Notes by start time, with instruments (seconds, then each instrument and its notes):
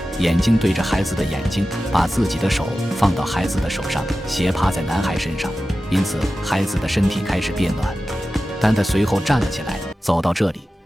Already playing: string machine C#4 D#4 A#4 F#5, lead electric guitar C#5
0.00 electric grand piano D#3 D#4 F#4 A#4 C#5
0.13 analog synth bass D#1, lead electric guitar C#5, open hi-hat, cabasa
0.26 analog synth bass D#2, closed hi-hat, cabasa
0.39 analog synth bass D#1, electric grand piano D#3 D#4 F#4 A#4 C#5, kick, closed hi-hat, cabasa
0.52 analog synth bass D#1, closed hi-hat
0.65 analog synth bass D#2, open hi-hat, cabasa
0.79 analog synth bass D#1, electric grand piano D#3 D#4 F#4 A#4 C#5, closed hi-hat, high tom, cabasa
0.92 analog synth bass D#1, kick, snare, clap, closed hi-hat, cabasa
1.05 analog synth bass D#1, closed hi-hat
1.18 analog synth bass D#1, lead electric guitar D#5, open hi-hat, high tom, cabasa
1.32 analog synth bass C#2, electric grand piano A#2 C#4 F4 A#4 C#5, closed hi-hat, cabasa
1.45 analog synth bass A#1, string machine A#3 F5, lead electric guitar C#5, kick, closed hi-hat, high tom, cabasa
1.59 analog synth bass A#1, closed hi-hat
1.71 analog synth bass A#1, electric grand piano A#2 C#4 F4 A#4 C#5, clap, open hi-hat, cabasa
1.85 analog synth bass A#1, closed hi-hat, cabasa
1.98 analog synth bass A#1, kick, snare, clap, closed hi-hat, cabasa
2.12 analog synth bass A#1, electric grand piano A#2 C#4 F4 A#4 C#5, closed hi-hat
2.25 analog synth bass A#1, lead electric guitar A#4, open hi-hat, cabasa
2.38 analog synth bass A#2, closed hi-hat, cabasa
2.51 analog synth bass A#1, electric grand piano A#2 C#4 F4 A#4 C#5, kick, closed hi-hat, cabasa
2.64 analog synth bass A#1, closed hi-hat
2.78 analog synth bass A#2, open hi-hat, cabasa
2.91 analog synth bass A#1, electric grand piano A#2 C#4 F4 A#4 C#5, closed hi-hat, high tom, cabasa
3.04 analog synth bass A#1, kick, snare, clap, closed hi-hat, cabasa
3.17 analog synth bass A#1, closed hi-hat
3.31 analog synth bass A#1, open hi-hat, cabasa
3.44 analog synth bass G#1, electric grand piano D#3 D#4 F#4 A#4 C#5, closed hi-hat, high tom, cabasa
3.57 analog synth bass D#1, string machine D#4 A#4 F#5, lead electric guitar C5, kick, closed hi-hat, high tom, cabasa
3.70 analog synth bass D#1, closed hi-hat
3.84 analog synth bass D#1, electric grand piano D#3 C#4 D#4 F#4 A#4, clap, open hi-hat, cabasa
3.97 analog synth bass D#1, closed hi-hat, cabasa
4.10 analog synth bass D#1, kick, snare, clap, closed hi-hat, cabasa
4.24 analog synth bass D#1, electric grand piano D#3 C#4 D#4 F#4 A#4, closed hi-hat
4.28 lead electric guitar A#4
4.37 analog synth bass D#1, open hi-hat, cabasa
4.50 analog synth bass D#2, closed hi-hat, cabasa
4.63 analog synth bass D#1, electric grand piano D#3 D#4 F#4 A#4 C#5, lead electric guitar C#5, kick, closed hi-hat, cabasa
4.77 analog synth bass D#1, closed hi-hat
4.90 analog synth bass D#2, open hi-hat, cabasa
5.03 analog synth bass D#1, electric grand piano D#3 D#4 F#4 A#4 C#5, closed hi-hat, high tom, cabasa
5.16 analog synth bass D#1, lead electric guitar A#4, kick, snare, clap, closed hi-hat, cabasa
5.30 analog synth bass D#1, closed hi-hat
5.43 analog synth bass D#1, open hi-hat, high tom, cabasa
5.57 analog synth bass C#2, electric grand piano G#2 C4 D#4 G#4 C5, closed hi-hat, cabasa
5.69 analog synth bass G#1, string machine G#3 G#4 C5 D#5, lead electric guitar G#4, kick, closed hi-hat, high tom, cabasa
5.83 analog synth bass G#1, closed hi-hat
5.96 analog synth bass G#1, electric grand piano G#2 C4 D#4 G#4 C5, lead electric guitar G#4, snare, clap, open hi-hat, cabasa
6.10 analog synth bass G#1, closed hi-hat, cabasa
6.23 analog synth bass G#1, kick, snare, clap, closed hi-hat, cabasa
6.36 analog synth bass G#1, electric grand piano G#2 C4 D#4 G#4 C5, closed hi-hat
6.50 analog synth bass G#1, open hi-hat, cabasa
6.63 analog synth bass G#2, closed hi-hat, cabasa
6.76 analog synth bass G#1, electric grand piano G#2 C4 D#4 G#4 C5, kick, closed hi-hat, swell, cabasa
6.90 analog synth bass D#2, closed hi-hat
7.03 analog synth bass G#2, lead electric guitar G#4, kick, open hi-hat, cabasa
7.16 analog synth bass G#2, closed hi-hat, high tom, cabasa
7.29 analog synth bass D#2, electric grand piano G#2 C4 D#4 G#4 C5, kick, snare, clap, closed hi-hat, cabasa
7.43 analog synth bass G#1, electric grand piano G#2 C4 D#4 G#4 C5, closed hi-hat
7.56 analog synth bass G#1, lead electric guitar G#4, open hi-hat, cabasa
7.69 analog synth bass G#1, closed hi-hat, high tom, cabasa
7.82 analog synth bass D#1, string machine D#4 A#4 C#5 F#5, lead electric guitar C#5, kick, closed hi-hat, high tom, cabasa
7.96 analog synth bass D#1, closed hi-hat
8.09 analog synth bass D#1, electric grand piano D#3 D#4 F#4 A#4 C#5, clap, open hi-hat, cabasa
8.22 analog synth bass D#1, closed hi-hat, cabasa
8.35 analog synth bass D#1, kick, snare, clap, closed hi-hat, cabasa
8.49 analog synth bass D#1, electric grand piano D#3 D#4 F#4 A#4 C#5, closed hi-hat
8.62 analog synth bass D#1, lead electric guitar C#5, open hi-hat, cabasa
8.75 analog synth bass D#2, closed hi-hat, cabasa
8.88 analog synth bass D#1, electric grand piano D#3 D#4 F#4 A#4 C#5, kick, closed hi-hat, cabasa
9.02 analog synth bass D#1, closed hi-hat
9.15 analog synth bass D#2, open hi-hat, cabasa
9.28 analog synth bass D#1, electric grand piano D#3 D#4 F#4 A#4 C#5, closed hi-hat, high tom, cabasa
9.42 analog synth bass D#1, kick, snare, clap, closed hi-hat, cabasa
9.55 analog synth bass D#1, closed hi-hat
9.68 analog synth bass D#1, lead electric guitar D#5, open hi-hat, high tom, cabasa
9.81 analog synth bass C#2, electric grand piano A#2 C#4 F4 A#4 C#5, closed hi-hat, cabasa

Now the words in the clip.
眼睛对着孩子的眼睛，把自己的手放到孩子的手上，斜趴在男孩身上。因此，孩子的身体开始变暖。但他随后站了起来，走到这里，